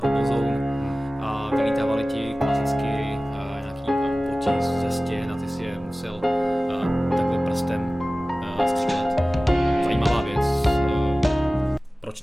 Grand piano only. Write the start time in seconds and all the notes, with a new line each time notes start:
0.03 C#2 C#3 C#4 G#4 F5
1.51 C#4 G#4 C5
1.59 C#5
2.40 C#2 C#3 C#4 G#4 E5
2.48 F5
3.87 C#4 G#4 G#5
4.46 F1 F2 C4 G#4 F5
6.23 C4 G#4 F5
6.83 F1 F2
7.11 C4 G#4 G#5
8.01 C6
8.29 A#5
8.59 C4 G#4 F5 G#5
8.89 G#5
9.05 F5
9.17 D#5
9.47 F3 G#3 C#4 F4 F5
10.06 F4 F5
10.36 G#4 G#5
10.65 F3 G#3 C#4 F4 F5
11.25 D#4 D#5